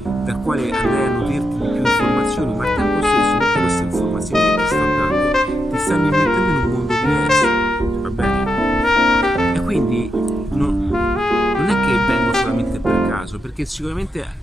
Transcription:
X:1
M:3/4
L:1/8
Q:"Swing" 1/4=155
K:Fmix
V:1 name="Trumpet"
z3 A G2 | z3 B _A2 | z =B G ^G2 _B | A z3 e B |
c2 d c z A | B c B2 z A | B c B2 z2 | G A2 B2 G |
A z4 z | z2 F _A2 G | B3 G z2 | F z4 z |]
V:2 name="Grand piano"
C,,2 [B,CE] z [G,A,EF] z | B,,,2 [_A,B,CD] z [A,B,CD] z | =B,,,2 [^G,=B,D] z [G,B,D] z | F,,2 [F,G,A,E] z [F,G,A,E] z |
[D,,^F,]2 [F,CD] z [F,CD] z | [G,,G,]2 [G,B,F] z [G,B,F] z | D,,2 [G,B,F] z [G,B,F] z | C,,2 [B,CD=E] z [B,CDE] z |
F,,2 [G,A,EF] z [G,A,EF] z | G,,2 [G,B,F] z [G,B,F] z | C,,2 [B,C_D=E] z [B,CDE] z | [F,,F,G,A,E] z4 z |]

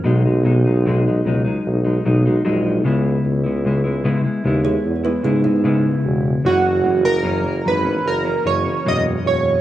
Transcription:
X:1
M:4/4
L:1/16
Q:1/4=75
K:B
V:1 name="Synth keys"
z16 | z16 | F3 A3 B2 A2 c2 d2 c2 |]
V:2 name="Kalimba"
z16 | z6 z [Gc]2 [EB] [CG] [B,E]4- [B,E] | z16 |]
V:3 name="Clean electric guitar" clef=bass
[B,,F,G,D] [F,G,D] [B,,F,G,D] [F,G,D] [B,,F,G,D] [F,G,D] [B,,F,G,D] [F,G,D]2 [F,G,D] [B,,F,G,D] [F,G,D] [F,G,D]2 [C,G,B,E]2- | [C,G,B,E] [G,B,E] [C,G,B,E] [G,B,E] [C,G,B,E] [G,B,E] [C,G,B,E] [G,B,E]2 [G,B,E] [C,G,B,E] [G,B,E] [C,G,B,E]4 | [F,,E,A,C]2 [F,,E,A,C] [E,A,C] [F,,E,A,C] [E,A,C] [F,,E,A,C] [E,A,C]2 [E,A,C] [F,,E,A,C] [E,A,C] [F,,E,A,C]4 |]
V:4 name="Tuba" clef=bass
B,,,6 C,,2 B,,,2 B,,,2 A,,,2 C,,2 | C,,4 z2 D,,2 E,,2 G,,4 E,,,2 | F,,,6 G,,,2 F,,,2 F,,,2 E,,,2 E,,,2 |]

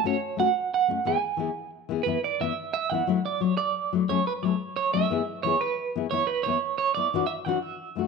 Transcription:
X:1
M:12/8
L:1/8
Q:3/8=119
K:Emix
V:1 name="Clean electric guitar"
c2 f2 f2 g4 z2 | B d e2 e f2 d c d2 z | c B c2 c e3 c B2 z | c B c2 c d2 e f e2 z |]
V:2 name="Nylon-string guitar"
[A,CF] z [A,CF] z2 [A,C] [E,B,EG] z [E,B,EG] z2 [E,B,EG] | [E,B,E] z [E,B,E] z2 [E,B,E] [F,A,E] z F, z2 [F,A,E] | [F,A,CA] z [F,A,CA] z2 [F,A,CA] [E,B,EG] z [E,B,EG] z2 [E,B,EG] | [E,B,E] z [E,B,E] z2 [B,E] [E,DF] z [E,DF] z2 [E,A,DF] |]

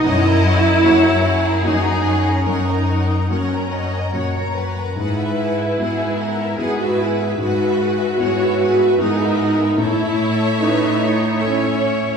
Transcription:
X:1
M:3/4
L:1/16
Q:1/4=75
K:F#mix
V:1 name="Violin section"
[cf] [Aa] [cf] [Aa] [cf] [Aa] [cf] [Aa] [cf] [Aa] [cf] [Aa] | [cf] [Aa] [cf] [Aa] [cf] [Aa] [cf] [Aa] [cf] [Aa] [cf] [Aa] | [Gf] [Be] [Gf] [Be] [Gf] [Be] [Gf] [Be] [Gf] [Be] [Gf] [Be] | [Gf] [Be] [Gf] [Be] [Gf] [Be] [Gf] [Be] [Gf] [Be] [Gf] [Be] |
[ce]8 [ce]4 |]
V:2 name="Violin section"
d4 c2 G6 | A4 A2 d2 c2 B2 | B4 G2 A2 B4 | B4 c2 B2 A4 |
=A2 A2 B2 c6 |]
V:3 name="Viola section"
E8 D3 C | D4 C6 z2 | E8 G F E G | F8 D4 |
E4 D4 C4 |]
V:4 name="Grand piano"
F,,4 [A,CF]4 [A,CF]4 | F,,4 [A,CF]4 [A,,CF]4 | G,,4 [B,EF]4 [B,EF]4 | G,,4 [B,EF]4 [B,EF]4 |
=A,,4 [CE=A]4 [CEA]4 |]
V:5 name="Cello section" clef=bass
F,,4 F,,4 F,,4 | F,,4 F,,4 F,,4 | G,,4 G,,4 G,,4 | G,,4 G,,4 G,,4 |
=A,,12 |]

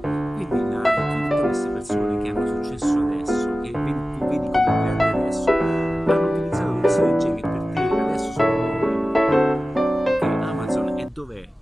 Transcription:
X:1
M:4/4
L:1/8
Q:"Swing" 1/4=130
K:Dmix
V:1 name="Upright piano"
z3 e2 d z2 | z8 | z3 f2 e z [EGBe]- | [EGBe]2 [GBd]3 [DGBd] [B,EGB] z |
z [Ff]3 [EA^ce]3 [EAce] | [CFAc] z d c z4 |]
V:2 name="Upright piano" clef=bass
D,,2 [G,B,=F] z [D,,D,]2 [G,B,F] z | [^G,,^G,]2 [G,B,^E] z [D,,D,]2 [G,B,E] z | D,,2 [F,CD] z [A,,,A,,]2 [F,CD] z | E,,2 [E,G,D] z B,,,2 [E,G,D] z |
A,,,2 [G,A,^C] z E,,,2 [G,A,C] z | D,,2 [F,CD] z [A,,,A,,]2 [F,CD] z |]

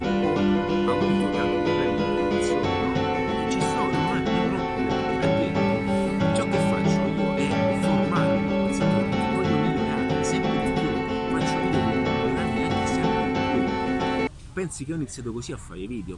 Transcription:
X:1
M:4/4
L:1/8
Q:"Swing" 1/4=185
K:Dmix
V:1 name="Steel-string acoustic guitar"
[G,D=FB] [DFB] [G,DFB] [DFB] [G,DFB] [DFB] [G,DFB] [DFB] | [^G,D^EB] [DEB] [G,DEB] [DEB] [G,DEB] [DEB] [G,DEB] [DEB] | [D,A,CFA] [CFA] [D,A,CFA] [CFA] [A,CFA] [CFA] [D,A,CFA] [CFA] | [D,A,CFA] [CFA] [D,A,CFA] [CFA] [A,CFA] [CFA] [D,A,CFA] [CFA] |
[A,,E,G,^CGA] [G,CGA] [A,,E,G,CGA] [G,CGA] [G,CGA] [G,CGA] [A,,E,G,CGA] [G,CGA] | [A,,E,G,^CGA] [G,CGA] [A,,E,G,CGA] [G,CGA] [G,CGA] [G,CGA] [A,,E,G,CGA] [G,CGA] | [A,,E,G,^CGA] [G,CGA] [A,,E,G,CGA] [G,CGA] [G,CGA] [G,CGA] [A,,E,G,CGA] [G,CGA] | [D,A,CFA] [CFA] [D,A,CFA] [CFA] [A,CFA] [CFA] [D,A,CFA] [CFA] |
[D,A,CFA] [CFA] [D,A,CFA] [CFA] [A,CFA] [CFA] [D,A,CFA] [CFA] | [D,A,CFA] [CFA] [D,A,CFA] [CFA] [A,CFA] [CFA] [D,A,CFA] [CFA] | [D,A,CFA] [CFA] [D,A,CFA] [CFA] [A,CFA] [CFA] [D,A,CFA] [CFA] |]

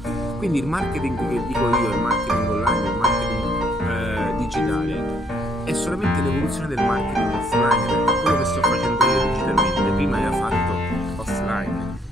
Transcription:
X:1
M:2/4
L:1/16
Q:1/4=80
K:Bb
V:1 name="Grand piano"
[Bb]4 [Gg] [Aa] [Gg] [Aa] | [Bb] [cc'] [Bb] [cc'] [dd']2 [cc'] [Bb] | [cc']3 [Bb]3 [Aa]2 | [Gg]8- |
[Gg]2 z2 [Gg] [Aa] [Gg] [Aa] | [Bb] [cc'] [Bb] [cc'] [dd']2 [cc'] [Bb] | [cc'] [Aa] [Bb] [cc'] [Bb]2 [Aa] [Gg] | [Aa]8 |]
V:2 name="Grand piano" clef=bass
[B,,D]2 [D,F,B,]2 F,,2 [D,F,B,]2 | B,,2 [F,B,D]2 F,,2 [F,B,D]2 | B,,2 [F,B,D]2 F,,2 [F,B,D]2 | E,2 [G,B,E]2 B,,2 [G,B,E]2 |
F,,2 [F,A,E]2 C,,2 [F,A,E]2 | B,,2 [F,B,D]2 F,,2 [F,B,D]2 | C,2 [=E,G,C]2 G,,2 [E,G,C]2 | F,,2 [F,A,C]2 C,,2 [F,A,C]2 |]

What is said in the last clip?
Quindi il marketing che dico io, il marketing online, il marketing eh, digitale, è solamente l'evoluzione del marketing offline, perché quello che sto facendo io digitalmente prima era fatto offline.